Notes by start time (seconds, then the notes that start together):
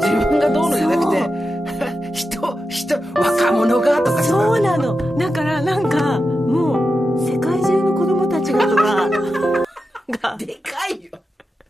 Already playing: E4 G4 C5 E5
0.03 G#4 F5
0.48 F3 G#3 C4
3.16 F4 D5
3.98 B4
4.05 B2 C3 E3 E4 C5
5.84 C3 E3 B3 C4 A4
6.74 B3 G4
7.56 F#4
7.64 F3 G#3 C4 G4
8.54 C4 G#4
9.43 F4 C5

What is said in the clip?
自分がどうのじゃなくて、人、人、若者がとかさ。そうなの。だから、なんか、もう、世界中の子供たちがとか、が、でかいよ。